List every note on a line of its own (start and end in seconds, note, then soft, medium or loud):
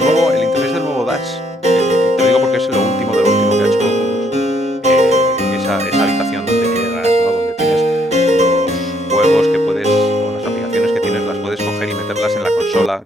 0.00 0.44 E3 medium
0.00 1.59 C4 soft
0.00 0.08 C5 loud
0.06 0.14 A#4 medium
0.16 0.56 C5 medium
0.55 0.99 C#3 medium
0.55 1.48 G4 medium
1.09 1.52 E3 medium
1.63 2.07 F3 medium
1.63 2.68 C4 soft
1.63 1.77 A#4 loud
1.79 1.92 G#4 medium
1.90 2.14 A#4 loud
2.18 2.61 C3 medium
2.18 2.65 C5 loud
2.72 3.15 G2 medium
2.72 3.21 C4 medium
2.72 3.12 C#5 loud
3.13 3.26 A#4 loud
3.24 3.67 G#2 medium
3.24 4.81 C4 medium
3.24 3.52 C5 loud
3.51 3.65 G#4 loud
3.65 3.78 A#4 medium
3.80 4.22 A#2 medium
3.80 4.70 G#4 loud
4.32 4.75 C#3 medium
4.84 5.27 C3 medium
4.84 5.89 C4 medium
4.84 4.98 C5 loud
4.98 5.12 A#4 loud
5.11 5.35 C5 loud
5.38 5.82 G2 medium
5.38 5.61 D#5 loud
5.65 5.79 C#5 loud
5.80 5.93 D#5 loud
5.92 6.36 C#3 medium
5.92 6.43 G#3 medium
5.92 6.00 F5 loud
5.98 6.06 G5 loud
6.08 6.48 F5 loud
6.47 6.92 A#2 medium
6.47 7.02 A#3 medium
6.47 6.61 D#5 loud
6.64 6.77 C#5 loud
6.76 7.03 D#5 loud
7.04 7.47 A#3 medium
7.04 7.58 F5 loud
7.58 8.02 D#3 medium
7.58 8.09 A#3 medium
7.58 8.05 G5 loud
8.11 8.56 F3 medium
8.11 9.19 C#4 medium
8.11 8.26 C5 loud
8.28 8.41 A#4 loud
8.39 8.63 C5 loud
8.67 9.12 F2 medium
8.67 9.10 C#5 loud
9.10 9.24 C5 loud
9.23 9.70 D#3 medium
9.23 9.78 C#4 soft
9.23 9.74 A#4 loud
9.84 10.32 G#2 medium
9.84 11.56 C4 soft
9.84 10.59 G#4 medium
10.43 10.90 A#2 medium
10.73 11.01 A#4 loud
11.03 11.48 G2 medium
11.03 11.52 G#4 medium
11.59 12.39 G#2 medium
11.59 12.86 D#4 soft
11.59 11.87 D#5 loud
11.90 12.12 C#5 medium
12.16 12.39 C5 loud
12.45 12.57 A#4 medium
12.60 12.72 G#4 medium
12.73 12.86 G2 medium
12.73 12.86 A#4 medium